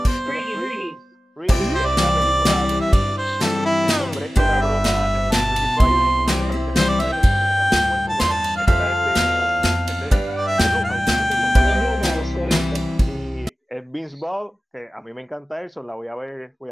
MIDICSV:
0, 0, Header, 1, 7, 480
1, 0, Start_track
1, 0, Key_signature, 0, "major"
1, 0, Tempo, 479233
1, 56, Time_signature, 3, 2, 24, 8
1, 13515, End_track
2, 0, Start_track
2, 0, Title_t, "Harmonica"
2, 0, Program_c, 0, 22
2, 77, Note_on_c, 0, 72, 69
2, 1027, Note_off_c, 0, 72, 0
2, 1745, Note_on_c, 0, 72, 96
2, 1861, Note_on_c, 0, 74, 111
2, 1876, Note_off_c, 0, 72, 0
2, 2789, Note_off_c, 0, 74, 0
2, 2814, Note_on_c, 0, 76, 90
2, 2940, Note_on_c, 0, 74, 89
2, 2955, Note_off_c, 0, 76, 0
2, 3170, Note_off_c, 0, 74, 0
2, 3183, Note_on_c, 0, 72, 82
2, 3427, Note_on_c, 0, 69, 85
2, 3442, Note_off_c, 0, 72, 0
2, 3654, Note_off_c, 0, 69, 0
2, 3660, Note_on_c, 0, 64, 102
2, 4123, Note_off_c, 0, 64, 0
2, 4386, Note_on_c, 0, 79, 99
2, 4626, Note_on_c, 0, 76, 99
2, 4641, Note_off_c, 0, 79, 0
2, 5327, Note_on_c, 0, 81, 102
2, 5342, Note_off_c, 0, 76, 0
2, 5805, Note_on_c, 0, 84, 108
2, 5820, Note_off_c, 0, 81, 0
2, 6275, Note_off_c, 0, 84, 0
2, 6766, Note_on_c, 0, 72, 96
2, 6897, Note_on_c, 0, 74, 91
2, 6912, Note_off_c, 0, 72, 0
2, 7015, Note_on_c, 0, 76, 91
2, 7030, Note_off_c, 0, 74, 0
2, 7126, Note_off_c, 0, 76, 0
2, 7139, Note_on_c, 0, 79, 114
2, 8067, Note_off_c, 0, 79, 0
2, 8098, Note_on_c, 0, 81, 94
2, 8221, Note_on_c, 0, 84, 91
2, 8236, Note_off_c, 0, 81, 0
2, 8332, Note_on_c, 0, 81, 96
2, 8347, Note_off_c, 0, 84, 0
2, 8565, Note_off_c, 0, 81, 0
2, 8578, Note_on_c, 0, 77, 97
2, 8682, Note_off_c, 0, 77, 0
2, 8688, Note_on_c, 0, 77, 108
2, 10090, Note_off_c, 0, 77, 0
2, 10372, Note_on_c, 0, 74, 98
2, 10493, Note_on_c, 0, 76, 109
2, 10508, Note_off_c, 0, 74, 0
2, 10618, Note_on_c, 0, 79, 102
2, 10633, Note_off_c, 0, 76, 0
2, 10848, Note_off_c, 0, 79, 0
2, 10861, Note_on_c, 0, 79, 104
2, 12256, Note_off_c, 0, 79, 0
2, 13515, End_track
3, 0, Start_track
3, 0, Title_t, "Pedal steel guitar"
3, 0, Program_c, 1, 26
3, 1501, Note_on_c, 1, 67, 70
3, 1507, Note_on_c, 1, 72, 63
3, 1527, Note_on_c, 1, 74, 69
3, 1777, Note_off_c, 1, 74, 0
3, 1777, Note_on_c, 1, 76, 69
3, 4349, Note_off_c, 1, 67, 0
3, 4352, Note_off_c, 1, 72, 0
3, 4362, Note_off_c, 1, 76, 0
3, 4376, Note_on_c, 1, 67, 71
3, 4383, Note_on_c, 1, 72, 72
3, 4398, Note_on_c, 1, 76, 66
3, 4583, Note_off_c, 1, 72, 0
3, 4583, Note_on_c, 1, 71, 72
3, 4648, Note_off_c, 1, 76, 0
3, 4648, Note_on_c, 1, 74, 66
3, 5800, Note_off_c, 1, 67, 0
3, 5804, Note_off_c, 1, 71, 0
3, 5811, Note_off_c, 1, 74, 0
3, 6292, Note_on_c, 1, 67, 73
3, 6302, Note_on_c, 1, 72, 70
3, 6310, Note_on_c, 1, 74, 67
3, 6560, Note_off_c, 1, 74, 0
3, 6560, Note_on_c, 1, 76, 67
3, 8667, Note_off_c, 1, 67, 0
3, 8673, Note_off_c, 1, 72, 0
3, 8676, Note_off_c, 1, 76, 0
3, 8694, Note_on_c, 1, 67, 69
3, 8699, Note_on_c, 1, 72, 73
3, 8709, Note_on_c, 1, 76, 66
3, 8909, Note_off_c, 1, 76, 0
3, 8909, Note_on_c, 1, 77, 66
3, 8944, Note_off_c, 1, 67, 0
3, 8944, Note_on_c, 1, 69, 69
3, 10118, Note_off_c, 1, 69, 0
3, 10119, Note_off_c, 1, 72, 0
3, 10125, Note_off_c, 1, 77, 0
3, 10134, Note_on_c, 1, 71, 75
3, 10141, Note_on_c, 1, 74, 71
3, 10153, Note_on_c, 1, 77, 71
3, 10404, Note_off_c, 1, 77, 0
3, 10404, Note_on_c, 1, 79, 71
3, 11558, Note_off_c, 1, 71, 0
3, 11562, Note_off_c, 1, 74, 0
3, 11568, Note_off_c, 1, 79, 0
3, 11572, Note_on_c, 1, 71, 72
3, 11580, Note_on_c, 1, 74, 69
3, 11596, Note_on_c, 1, 79, 69
3, 11772, Note_off_c, 1, 71, 0
3, 11772, Note_on_c, 1, 72, 72
3, 11831, Note_off_c, 1, 74, 0
3, 11831, Note_on_c, 1, 76, 69
3, 12999, Note_off_c, 1, 72, 0
3, 13001, Note_off_c, 1, 76, 0
3, 13010, Note_off_c, 1, 79, 0
3, 13515, End_track
4, 0, Start_track
4, 0, Title_t, "Grand piano"
4, 0, Program_c, 2, 0
4, 1482, Note_on_c, 2, 64, 68
4, 1488, Note_on_c, 2, 72, 75
4, 1489, Note_on_c, 2, 67, 66
4, 4328, Note_off_c, 2, 64, 0
4, 4331, Note_off_c, 2, 67, 0
4, 4331, Note_off_c, 2, 72, 0
4, 4371, Note_on_c, 2, 67, 55
4, 4372, Note_on_c, 2, 62, 59
4, 4382, Note_on_c, 2, 71, 69
4, 5783, Note_off_c, 2, 67, 0
4, 5784, Note_off_c, 2, 62, 0
4, 5789, Note_off_c, 2, 71, 0
4, 5812, Note_on_c, 2, 64, 58
4, 5817, Note_on_c, 2, 67, 54
4, 5820, Note_on_c, 2, 72, 66
4, 8652, Note_off_c, 2, 64, 0
4, 8654, Note_off_c, 2, 67, 0
4, 8655, Note_off_c, 2, 72, 0
4, 8691, Note_on_c, 2, 69, 56
4, 8692, Note_on_c, 2, 65, 58
4, 8701, Note_on_c, 2, 72, 66
4, 9410, Note_on_c, 2, 77, 72
4, 9634, Note_off_c, 2, 77, 0
4, 9649, Note_on_c, 2, 81, 75
4, 10097, Note_off_c, 2, 81, 0
4, 10102, Note_off_c, 2, 69, 0
4, 10103, Note_off_c, 2, 65, 0
4, 10107, Note_off_c, 2, 72, 0
4, 10117, Note_on_c, 2, 67, 75
4, 10120, Note_on_c, 2, 71, 65
4, 10126, Note_on_c, 2, 74, 83
4, 11535, Note_off_c, 2, 67, 0
4, 11536, Note_off_c, 2, 71, 0
4, 11540, Note_off_c, 2, 74, 0
4, 11567, Note_on_c, 2, 67, 71
4, 11572, Note_on_c, 2, 72, 65
4, 11574, Note_on_c, 2, 76, 78
4, 12510, Note_off_c, 2, 67, 0
4, 12510, Note_off_c, 2, 72, 0
4, 12514, Note_off_c, 2, 76, 0
4, 12525, Note_on_c, 2, 67, 61
4, 12525, Note_on_c, 2, 72, 57
4, 12529, Note_on_c, 2, 76, 62
4, 13009, Note_off_c, 2, 67, 0
4, 13009, Note_off_c, 2, 72, 0
4, 13010, Note_off_c, 2, 76, 0
4, 13515, End_track
5, 0, Start_track
5, 0, Title_t, "Steel-string acoustic guitar"
5, 0, Program_c, 3, 25
5, 1488, Note_on_c, 3, 48, 89
5, 1976, Note_on_c, 3, 52, 77
5, 1986, Note_on_c, 3, 55, 85
5, 1987, Note_on_c, 3, 60, 89
5, 1993, Note_on_c, 3, 64, 89
5, 2207, Note_off_c, 3, 52, 0
5, 2208, Note_off_c, 3, 64, 0
5, 2211, Note_off_c, 3, 55, 0
5, 2212, Note_off_c, 3, 60, 0
5, 2220, Note_on_c, 3, 64, 65
5, 2237, Note_on_c, 3, 60, 50
5, 2404, Note_off_c, 3, 48, 0
5, 2448, Note_off_c, 3, 64, 0
5, 2457, Note_off_c, 3, 60, 0
5, 2457, Note_on_c, 3, 52, 91
5, 2463, Note_on_c, 3, 55, 88
5, 2470, Note_on_c, 3, 60, 96
5, 2480, Note_on_c, 3, 64, 104
5, 2912, Note_off_c, 3, 52, 0
5, 2915, Note_off_c, 3, 55, 0
5, 2919, Note_off_c, 3, 60, 0
5, 2924, Note_off_c, 3, 64, 0
5, 2936, Note_on_c, 3, 43, 85
5, 3410, Note_on_c, 3, 52, 70
5, 3415, Note_on_c, 3, 55, 85
5, 3424, Note_on_c, 3, 60, 90
5, 3429, Note_on_c, 3, 64, 91
5, 3847, Note_off_c, 3, 43, 0
5, 3868, Note_off_c, 3, 52, 0
5, 3871, Note_off_c, 3, 55, 0
5, 3875, Note_off_c, 3, 60, 0
5, 3878, Note_off_c, 3, 64, 0
5, 3887, Note_on_c, 3, 52, 91
5, 3894, Note_on_c, 3, 55, 93
5, 3896, Note_on_c, 3, 60, 97
5, 3904, Note_on_c, 3, 64, 100
5, 4118, Note_off_c, 3, 64, 0
5, 4121, Note_off_c, 3, 52, 0
5, 4125, Note_off_c, 3, 55, 0
5, 4126, Note_off_c, 3, 60, 0
5, 4130, Note_on_c, 3, 64, 58
5, 4146, Note_on_c, 3, 60, 48
5, 4363, Note_off_c, 3, 64, 0
5, 4363, Note_on_c, 3, 43, 96
5, 4371, Note_off_c, 3, 60, 0
5, 4849, Note_on_c, 3, 45, 85
5, 5280, Note_off_c, 3, 43, 0
5, 5308, Note_off_c, 3, 45, 0
5, 5329, Note_on_c, 3, 47, 99
5, 5787, Note_off_c, 3, 47, 0
5, 5811, Note_on_c, 3, 48, 80
5, 6289, Note_on_c, 3, 52, 79
5, 6301, Note_on_c, 3, 55, 80
5, 6308, Note_on_c, 3, 60, 87
5, 6314, Note_on_c, 3, 64, 88
5, 6518, Note_off_c, 3, 64, 0
5, 6522, Note_off_c, 3, 52, 0
5, 6528, Note_off_c, 3, 55, 0
5, 6530, Note_on_c, 3, 64, 58
5, 6531, Note_off_c, 3, 60, 0
5, 6547, Note_on_c, 3, 60, 49
5, 6724, Note_off_c, 3, 48, 0
5, 6762, Note_off_c, 3, 64, 0
5, 6771, Note_off_c, 3, 60, 0
5, 6778, Note_on_c, 3, 52, 83
5, 6786, Note_on_c, 3, 55, 95
5, 6791, Note_on_c, 3, 60, 92
5, 6797, Note_on_c, 3, 64, 94
5, 6994, Note_off_c, 3, 64, 0
5, 7006, Note_off_c, 3, 52, 0
5, 7006, Note_on_c, 3, 64, 59
5, 7010, Note_off_c, 3, 55, 0
5, 7013, Note_off_c, 3, 60, 0
5, 7025, Note_on_c, 3, 60, 46
5, 7240, Note_off_c, 3, 64, 0
5, 7242, Note_on_c, 3, 43, 81
5, 7250, Note_off_c, 3, 60, 0
5, 7731, Note_on_c, 3, 45, 86
5, 8159, Note_off_c, 3, 43, 0
5, 8188, Note_off_c, 3, 45, 0
5, 8223, Note_on_c, 3, 43, 94
5, 8674, Note_off_c, 3, 43, 0
5, 8691, Note_on_c, 3, 41, 85
5, 9164, Note_off_c, 3, 41, 0
5, 9168, Note_on_c, 3, 40, 85
5, 9626, Note_off_c, 3, 40, 0
5, 9647, Note_on_c, 3, 41, 88
5, 10105, Note_off_c, 3, 41, 0
5, 10134, Note_on_c, 3, 43, 96
5, 10610, Note_on_c, 3, 45, 82
5, 11044, Note_off_c, 3, 43, 0
5, 11067, Note_off_c, 3, 45, 0
5, 11085, Note_on_c, 3, 47, 89
5, 11544, Note_off_c, 3, 47, 0
5, 11570, Note_on_c, 3, 48, 86
5, 12046, Note_on_c, 3, 52, 81
5, 12050, Note_on_c, 3, 55, 80
5, 12058, Note_on_c, 3, 60, 78
5, 12064, Note_on_c, 3, 64, 93
5, 12483, Note_off_c, 3, 48, 0
5, 12505, Note_off_c, 3, 52, 0
5, 12507, Note_off_c, 3, 55, 0
5, 12511, Note_off_c, 3, 60, 0
5, 12514, Note_off_c, 3, 64, 0
5, 12531, Note_on_c, 3, 52, 93
5, 12537, Note_on_c, 3, 55, 86
5, 12544, Note_on_c, 3, 60, 94
5, 12550, Note_on_c, 3, 64, 93
5, 12988, Note_off_c, 3, 52, 0
5, 12990, Note_off_c, 3, 55, 0
5, 12994, Note_off_c, 3, 60, 0
5, 12997, Note_off_c, 3, 64, 0
5, 13014, Note_on_c, 3, 48, 71
5, 13515, Note_off_c, 3, 48, 0
5, 13515, End_track
6, 0, Start_track
6, 0, Title_t, "Upright bass"
6, 0, Program_c, 4, 32
6, 1495, Note_on_c, 4, 36, 105
6, 2787, Note_off_c, 4, 36, 0
6, 2931, Note_on_c, 4, 43, 96
6, 4224, Note_off_c, 4, 43, 0
6, 4377, Note_on_c, 4, 31, 97
6, 5667, Note_off_c, 4, 31, 0
6, 5808, Note_on_c, 4, 36, 110
6, 7102, Note_off_c, 4, 36, 0
6, 7248, Note_on_c, 4, 43, 94
6, 7681, Note_off_c, 4, 43, 0
6, 7738, Note_on_c, 4, 38, 82
6, 8144, Note_off_c, 4, 38, 0
6, 8222, Note_on_c, 4, 40, 90
6, 8626, Note_off_c, 4, 40, 0
6, 8695, Note_on_c, 4, 41, 97
6, 9124, Note_off_c, 4, 41, 0
6, 9173, Note_on_c, 4, 40, 84
6, 9581, Note_off_c, 4, 40, 0
6, 9654, Note_on_c, 4, 41, 90
6, 10061, Note_off_c, 4, 41, 0
6, 10129, Note_on_c, 4, 43, 107
6, 10561, Note_off_c, 4, 43, 0
6, 10612, Note_on_c, 4, 40, 89
6, 11020, Note_off_c, 4, 40, 0
6, 11093, Note_on_c, 4, 38, 97
6, 11500, Note_off_c, 4, 38, 0
6, 11572, Note_on_c, 4, 36, 101
6, 12864, Note_off_c, 4, 36, 0
6, 13014, Note_on_c, 4, 36, 86
6, 13515, Note_off_c, 4, 36, 0
6, 13515, End_track
7, 0, Start_track
7, 0, Title_t, "Drums"
7, 49, Note_on_c, 9, 49, 82
7, 50, Note_on_c, 9, 36, 94
7, 149, Note_off_c, 9, 49, 0
7, 151, Note_off_c, 9, 36, 0
7, 1493, Note_on_c, 9, 49, 103
7, 1494, Note_on_c, 9, 36, 109
7, 1593, Note_off_c, 9, 49, 0
7, 1594, Note_off_c, 9, 36, 0
7, 1974, Note_on_c, 9, 38, 94
7, 1974, Note_on_c, 9, 51, 58
7, 2074, Note_off_c, 9, 38, 0
7, 2074, Note_off_c, 9, 51, 0
7, 2456, Note_on_c, 9, 38, 88
7, 2456, Note_on_c, 9, 51, 62
7, 2556, Note_off_c, 9, 38, 0
7, 2556, Note_off_c, 9, 51, 0
7, 2695, Note_on_c, 9, 51, 65
7, 2795, Note_off_c, 9, 51, 0
7, 2933, Note_on_c, 9, 36, 112
7, 2933, Note_on_c, 9, 51, 59
7, 3033, Note_off_c, 9, 36, 0
7, 3033, Note_off_c, 9, 51, 0
7, 3416, Note_on_c, 9, 38, 86
7, 3416, Note_on_c, 9, 51, 66
7, 3516, Note_off_c, 9, 38, 0
7, 3516, Note_off_c, 9, 51, 0
7, 3895, Note_on_c, 9, 38, 90
7, 3895, Note_on_c, 9, 51, 69
7, 3995, Note_off_c, 9, 38, 0
7, 3995, Note_off_c, 9, 51, 0
7, 4137, Note_on_c, 9, 51, 67
7, 4237, Note_off_c, 9, 51, 0
7, 4372, Note_on_c, 9, 36, 107
7, 4374, Note_on_c, 9, 51, 66
7, 4473, Note_off_c, 9, 36, 0
7, 4475, Note_off_c, 9, 51, 0
7, 4855, Note_on_c, 9, 38, 82
7, 4855, Note_on_c, 9, 51, 73
7, 4955, Note_off_c, 9, 38, 0
7, 4955, Note_off_c, 9, 51, 0
7, 5334, Note_on_c, 9, 38, 92
7, 5334, Note_on_c, 9, 51, 69
7, 5434, Note_off_c, 9, 38, 0
7, 5434, Note_off_c, 9, 51, 0
7, 5569, Note_on_c, 9, 51, 64
7, 5670, Note_off_c, 9, 51, 0
7, 5809, Note_on_c, 9, 36, 107
7, 5809, Note_on_c, 9, 51, 61
7, 5909, Note_off_c, 9, 36, 0
7, 5910, Note_off_c, 9, 51, 0
7, 6285, Note_on_c, 9, 38, 90
7, 6285, Note_on_c, 9, 51, 57
7, 6386, Note_off_c, 9, 38, 0
7, 6386, Note_off_c, 9, 51, 0
7, 6768, Note_on_c, 9, 38, 95
7, 6768, Note_on_c, 9, 51, 64
7, 6868, Note_off_c, 9, 38, 0
7, 6868, Note_off_c, 9, 51, 0
7, 7011, Note_on_c, 9, 51, 60
7, 7111, Note_off_c, 9, 51, 0
7, 7248, Note_on_c, 9, 51, 62
7, 7249, Note_on_c, 9, 36, 114
7, 7348, Note_off_c, 9, 51, 0
7, 7350, Note_off_c, 9, 36, 0
7, 7733, Note_on_c, 9, 38, 88
7, 7733, Note_on_c, 9, 51, 62
7, 7833, Note_off_c, 9, 38, 0
7, 7833, Note_off_c, 9, 51, 0
7, 8210, Note_on_c, 9, 38, 89
7, 8210, Note_on_c, 9, 51, 68
7, 8311, Note_off_c, 9, 38, 0
7, 8311, Note_off_c, 9, 51, 0
7, 8455, Note_on_c, 9, 51, 63
7, 8555, Note_off_c, 9, 51, 0
7, 8691, Note_on_c, 9, 36, 114
7, 8692, Note_on_c, 9, 51, 69
7, 8791, Note_off_c, 9, 36, 0
7, 8792, Note_off_c, 9, 51, 0
7, 9170, Note_on_c, 9, 38, 86
7, 9170, Note_on_c, 9, 51, 70
7, 9270, Note_off_c, 9, 38, 0
7, 9270, Note_off_c, 9, 51, 0
7, 9653, Note_on_c, 9, 38, 91
7, 9653, Note_on_c, 9, 51, 67
7, 9753, Note_off_c, 9, 38, 0
7, 9753, Note_off_c, 9, 51, 0
7, 9891, Note_on_c, 9, 51, 72
7, 9991, Note_off_c, 9, 51, 0
7, 10128, Note_on_c, 9, 51, 63
7, 10131, Note_on_c, 9, 36, 116
7, 10228, Note_off_c, 9, 51, 0
7, 10231, Note_off_c, 9, 36, 0
7, 10611, Note_on_c, 9, 38, 87
7, 10611, Note_on_c, 9, 51, 57
7, 10711, Note_off_c, 9, 38, 0
7, 10711, Note_off_c, 9, 51, 0
7, 11093, Note_on_c, 9, 38, 87
7, 11093, Note_on_c, 9, 51, 62
7, 11193, Note_off_c, 9, 38, 0
7, 11193, Note_off_c, 9, 51, 0
7, 11331, Note_on_c, 9, 51, 57
7, 11431, Note_off_c, 9, 51, 0
7, 11569, Note_on_c, 9, 51, 60
7, 11572, Note_on_c, 9, 36, 110
7, 11670, Note_off_c, 9, 51, 0
7, 11672, Note_off_c, 9, 36, 0
7, 12052, Note_on_c, 9, 38, 84
7, 12052, Note_on_c, 9, 51, 62
7, 12153, Note_off_c, 9, 38, 0
7, 12153, Note_off_c, 9, 51, 0
7, 12527, Note_on_c, 9, 38, 92
7, 12527, Note_on_c, 9, 51, 65
7, 12628, Note_off_c, 9, 38, 0
7, 12628, Note_off_c, 9, 51, 0
7, 12773, Note_on_c, 9, 51, 73
7, 12873, Note_off_c, 9, 51, 0
7, 13013, Note_on_c, 9, 51, 57
7, 13014, Note_on_c, 9, 36, 104
7, 13113, Note_off_c, 9, 51, 0
7, 13114, Note_off_c, 9, 36, 0
7, 13515, End_track
0, 0, End_of_file